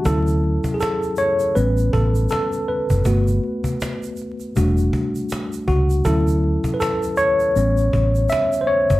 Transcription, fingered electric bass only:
X:1
M:4/4
L:1/16
Q:"Swing 16ths" 1/4=80
K:D
V:1 name="Fingered electric bass" clef=bass
D,,3 z4 z A,,,2 A,,,2 z3 F,,, | G,,,2 z6 E,,,2 z4 C,,2 | D,,3 z4 z A,,,2 A,,,2 z3 F,,, |]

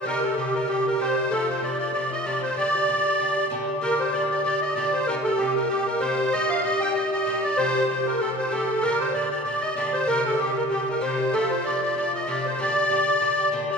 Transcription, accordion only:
X:1
M:4/4
L:1/8
Q:"Swing" 1/4=192
K:Gm
V:1 name="Accordion"
B A G B G B c2 | A c d d d e d c | d6 z2 | B c d d d e d c |
B A G B G B c2 | e f e g e e2 d | c2 c B A c A2 | B c d d d e d c |
B A G B G B c2 | A c d d d e d c | d6 z d |]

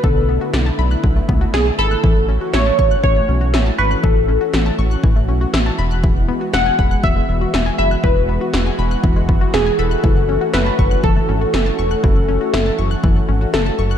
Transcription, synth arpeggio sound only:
X:1
M:4/4
L:1/16
Q:1/4=120
K:Emix
V:1 name="Synth arpeggio sound"
D, z B, F d a b f' D, A, B, F d a b f' | E, z C F e a c' f' E, A, C F e a c' f' | E, z C F e a c' f' E, A, C F e a b f' | E, z B, F e g b f' E, G, B, F e g b f' |
E, z B, F e g b f' E, G, B, F e g b f' | E, z C F e a c' f' E, A, C F e a c' f' | E, z C F e a c' f' E, A, C F e a c' f' |]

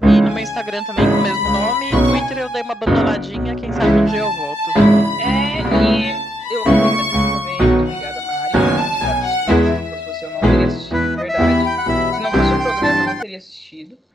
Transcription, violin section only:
X:1
M:4/4
L:1/8
Q:1/4=127
K:E
V:1 name="Violin section"
z g2 a b4 | c' g2 z4 z | z a2 a b4 | z a2 b c'4 |
z f3 g a g f | e6 z2 | [K:Em] b4 c'4 |]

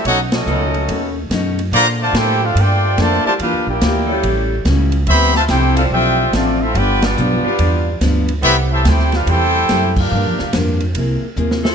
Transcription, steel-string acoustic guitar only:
X:1
M:4/4
L:1/8
Q:"Swing" 1/4=143
K:C
V:1 name="Steel-string acoustic guitar"
[B,,A,^C^D] z [B,,A,CD] z [B,,A,CD] z [B,,A,CD] z | [_B,DAc] z [B,DAc] z [B,DAc] z [B,DAc] z | [E,_B,DG] z [E,B,DG] z [A,,G,^CE] z [A,,G,CE] z | [D,F,CE] z [D,F,CE] z [D,F,CE] z [D,F,CE] z |
[G,,F,B,D] z [G,,F,B,D] z [G,,F,B,D] z [G,,F,B,D] z | [C,G,A,E] z [C,G,A,E] z [C,G,A,E] z [C,G,A,E] z | [G,,F,_B,D] z [G,,F,B,D] z [C,B,E^G] z [C,B,EG] z |]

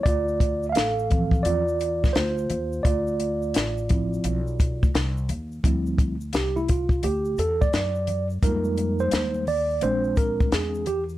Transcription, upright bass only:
X:1
M:4/4
L:1/8
Q:"Swing 16ths" 1/4=86
K:Ddor
V:1 name="Upright bass" clef=bass
D,,2 A,,,2 E,,2 D,, _E,, | D,,2 A,,,2 B,,,2 C,, _E,, | [K:Fmix] D,,2 C,,2 D,, =E,, ^F,,2 | F,,2 E,,2 B,,,2 =E,,2 |]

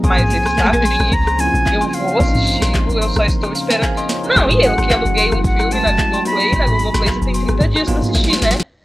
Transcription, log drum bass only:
X:1
M:4/4
L:1/16
Q:"Swing 16ths" 1/4=111
K:Abdor
V:1 name="Log drum bass" clef=bass
B,,,3 D,,2 B,,,2 B,,, D,,3 B,,, z4 | B,,,3 B,,,2 A,,,2 B,,, z8 | G,,,3 A,,,2 G,,,2 G,,, A,,,3 G,,, z4 | A,,,3 A,,,2 G,,,2 A,,, A,, z A,,, z B,,, z A,,, z |]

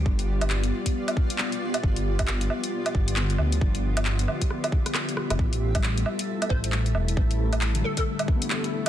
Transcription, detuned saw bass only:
X:1
M:4/4
L:1/16
Q:"Swing 16ths" 1/4=135
K:Gmix
V:1 name="Detuned saw bass" clef=bass
G,,,6 z8 z2 | G,,,6 z4 G,,,4 D,,2 | G,,,6 z8 z F,,, | A,,,6 z4 A,,,4 E,,,2 |
A,,,6 z8 z2 |]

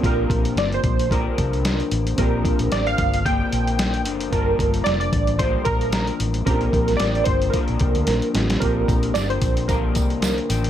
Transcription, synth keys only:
X:1
M:4/4
L:1/16
Q:"Swing 16ths" 1/4=112
K:Bb
V:1 name="Synth keys"
B4 d c3 B6 z2 | B4 d f3 g6 z2 | B4 d d3 c2 B4 z2 | B4 d2 c2 B6 z2 |
B4 d c3 B6 z2 |]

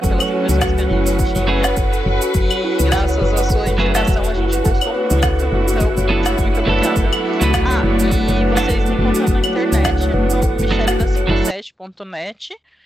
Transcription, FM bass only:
X:1
M:4/4
L:1/16
Q:"Swing 16ths" 1/4=104
K:Dlyd
V:1 name="FM bass" clef=bass
F,,, z2 C,,3 F,,,3 F,,,3 F,,,2 F,,, z | F,,, z2 C,,3 F,,,3 F,,,3 E,,,2 F,,,2 | F,,, z2 C,,3 F,,,3 F,,,3 F,,,2 F,,, z | F,,, z2 C,,3 F,,,3 F,,,3 F,,,2 F,,, z |
F,,, z2 C,,3 F,,,3 F,,,3 F,,,2 F,,, z |]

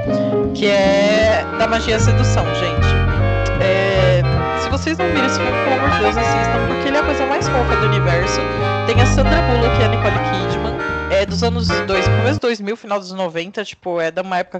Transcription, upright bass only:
X:1
M:4/4
L:1/8
Q:"Swing" 1/4=155
K:Ebmix
V:1 name="Upright bass" clef=bass
B,,2 F,,2 E,,2 F,,2 | [K:Eb] (3E,, D,, B,,, A,,,2 B,,,2 F,,,2 | G,,,2 B,,,2 C,,2 =E,,2 | F,,2 G,,2 A,,2 (3F,, E,, C,, |
B,,,2 F,, z E,,2 _D,,2 | C,,2 B,,,2 A,,,2 G,,,2 | C,,2 A,,,2 B,,,2 D,, z | E,,2 F,,2 G,, z A,,2 |]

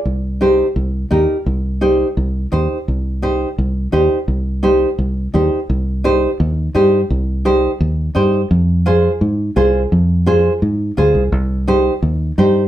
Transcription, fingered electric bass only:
X:1
M:4/4
L:1/8
Q:1/4=170
K:Cm
V:1 name="Fingered electric bass" clef=bass
C,,4 C,,2 E,, z | C,,4 C,,2 E,, z | C,,4 C,,2 E,, z | C,,4 C,,2 E,, z |
C,,4 E,,2 G,,2 | C,,4 E,,2 G,,2 | F,,4 A,,2 C,,2 | F,,4 A,,2 D,, C,, |
C,,4 E,,2 G,,2 |]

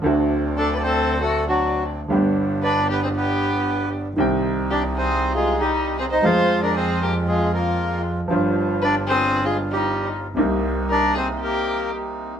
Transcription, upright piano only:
X:1
M:4/4
L:1/8
Q:1/4=116
K:Cm
V:1 name="Upright piano" clef=bass
[D,,D,=A,C^F]8 | [G,,,G,,D,G,=B,G]8 | [C,,C,E,Cg]8 | [F,,F,A,CA]8 |
[G,,,G,,F,G,F]8 | [C,,C,G,B,E]8 |]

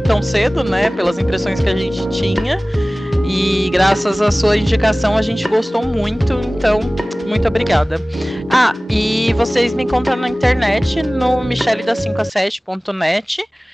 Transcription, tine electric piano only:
X:1
M:4/4
L:1/16
Q:"Swing 16ths" 1/4=78
K:Ebdor
V:1 name="Tine electric piano"
[G,B,CEB]2 z [G,B,CEB]2 z [G,B,CEc] [G,B,CEB]2 z [G,B,CEB]2 z2 [G,B,CEA] z | [F,CDEA]4 z2 [F,CDEB] [F,CDEA]4- [F,CDEA] z4 | [G,B,DFA]2 z [G,B,DFA]2 z [G,B,DFB] [G,B,DFB] z2 [G,DEFA]3 z [G,DEFA] z | [G,DEFA]4 z2 [G,DEFA] [G,DEFA]4- [G,DEFA] z4 |]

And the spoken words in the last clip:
tão cedo, né? Pelas impressões que a gente tinha. E graças à sua indicação a gente gostou muito, então muito obrigada. Ah, e vocês me encontram na internet no micheledas5a7.net.